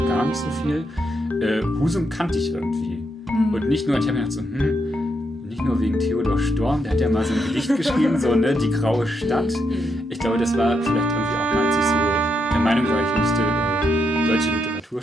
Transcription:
Already playing: C4 G4
0.00 D#2
0.32 A#3
0.65 A#3
0.97 D#2 A#3
1.30 G4
1.62 A#1 D4
2.28 D#2 G4
2.63 A#3
3.27 D#2 A#3
3.62 G4
3.93 A#1 D4
4.59 D#2 G4
4.94 A#3
5.58 D#2 C4
5.93 A4
6.25 A1 D4
6.91 D#2 A4
7.24 C4
7.89 D#2 C4
8.23 A4
8.55 A1 D4
9.21 D#2 A4
9.55 C4
10.20 D#2 A#3
10.54 G4
10.86 A#1 D4
11.51 D#2 G4
11.86 A#3
12.51 D#2 A#3
12.83 D4 G4
13.16 A#1 D4
13.81 D#2 D#4 G4
14.16 A#3

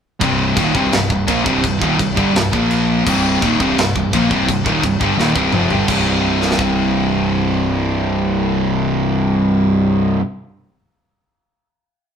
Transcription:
0.20 C1 C2 G2 C3, kick, china
0.56 D#1 D#2 A#2 D#3, kick, china
0.74 C1 C2 G2 C3, kick
0.92 C1 C2 G2, snare, china
1.09 C1 C2 G2, kick
1.27 A#1 A#2 F3 A#3, kick, china
1.46 C1 C2 G2 C3, kick
1.64 C1 C2 G2, kick, china
1.78 D#1 D#2 A#2, kick
1.82 D#2 A#2 D#3
1.96 C1 C2 G2, kick
2.00 C2, china
2.16 G1 G2 D3 G3, kick
2.33 C1 C2 G2, snare, china
2.52 A#1 A#2 F3 A#3, kick
2.71 china
3.07 C1 C2 G2 C3, kick, china, crash
3.42 D#1 D#2 A#2 D#3, kick, china
3.60 C1 C2 G2 C3, kick
3.77 C1 C2 G2, snare, china
3.96 C1 C2 G2, kick
4.13 A#1 A#2 F3 A#3, kick, china
4.31 C1 C2 G2 C3, kick
4.49 C1 C2 G2, kick, china
4.66 D#1 D#2 A#2 D#3, kick
4.83 C1 C2 G2, kick, china
5.01 G1 G2 D3 G3, kick
5.17 D#1 D#2 A#2 D#3, snare
5.35 C1 C2 G2 C3, kick
5.52 F1 F2 C3 F3, mid tom
5.70 G1 G2 D3 G3, floor tom
5.87 C1 C2 G2, kick, crash
5.91 C3
6.42 snare
6.51 snare
6.59 kick

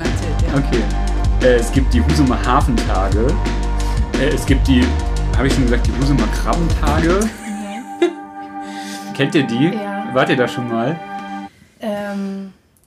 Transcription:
Already playing: G3 D4 F4 G5
0.05 G1, snare, closed hi-hat, ride
0.14 kick, snare
0.22 snare, closed hi-hat, ride
0.31 snare
0.39 kick, closed hi-hat, ride
0.48 snare
0.56 closed hi-hat, ride
0.73 snare, closed hi-hat, ride
0.90 G1, closed hi-hat, ride
1.07 closed hi-hat, ride
1.16 snare
1.24 kick, closed hi-hat, ride
1.41 snare, closed hi-hat, ride
1.49 F#1, ride
1.59 closed hi-hat, ride
1.67 snare
1.76 G1 A#4, kick, closed hi-hat, ride
1.93 D2, closed hi-hat, ride
2.10 snare, closed hi-hat, ride
2.18 ride
2.27 G1, closed hi-hat, ride
2.44 closed hi-hat, ride
2.61 kick, closed hi-hat, ride
2.78 G1, snare, closed hi-hat, ride
2.86 kick, snare
2.95 snare, closed hi-hat, ride
3.03 snare
3.12 kick, closed hi-hat, ride
3.29 closed hi-hat, ride
3.46 snare, closed hi-hat, ride
3.63 G1, closed hi-hat, ride
3.80 closed hi-hat, ride
3.89 snare
3.97 kick, closed hi-hat, ride
4.14 F1, snare, closed hi-hat, open hi-hat
4.23 ride
4.31 closed hi-hat, ride
4.40 snare
4.48 G1, kick, closed hi-hat, ride
4.65 D2, closed hi-hat, ride
4.82 snare, closed hi-hat, ride
4.91 ride
4.99 G1, closed hi-hat, ride
5.16 closed hi-hat, ride
5.34 kick, closed hi-hat, ride
5.51 G1, snare, closed hi-hat, ride
5.59 kick, snare
5.68 snare, closed hi-hat, ride
5.76 snare
5.85 kick, closed hi-hat, ride
5.93 snare
6.02 snare, closed hi-hat, ride
6.19 snare, closed hi-hat, ride
6.27 ride
6.36 F1, closed hi-hat, ride
6.53 snare, closed hi-hat, ride
6.62 snare
6.70 kick, snare, closed hi-hat, ride
6.87 D2, snare, closed hi-hat, open hi-hat
6.95 kick, snare, ride
7.04 G1, closed hi-hat, ride
7.10 snare
7.13 snare
7.21 G3 D4 G4 G5

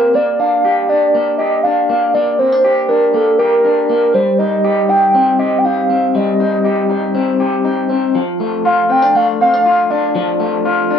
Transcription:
Already playing: A#3 C4 G4 A#4
0.14 A#3 D5
0.39 D4 F5
0.65 G4
0.89 D4 D5
1.15 A#3
1.38 G4 D#5
1.63 D4 F5
1.90 A#3
2.14 A#3 D5
2.39 C4 C5
2.52 D4
2.64 G4
2.89 D4 A#4
3.14 A#3 A4
3.39 G4 A#4
3.64 D4
3.90 A#3
4.14 G3 C5
4.38 D#4 D#5
4.64 G4
4.89 D#4 G5
5.15 C4
5.39 G4 D#5
5.59 G5
5.65 D#4 F5
5.90 C4
6.15 G3 D#5
6.40 D#4
6.65 G4
6.90 D#4
7.15 C4
7.40 G4
7.65 D#4
7.90 C4
8.15 F3
8.40 A3
8.65 F4 F5
8.90 C4 G5
9.02 D4
9.15 A3 F5
9.41 C4 F5
9.54 D4
9.66 F4
9.90 D4 D5
10.15 F3
10.40 A3
10.65 F4
10.91 D4

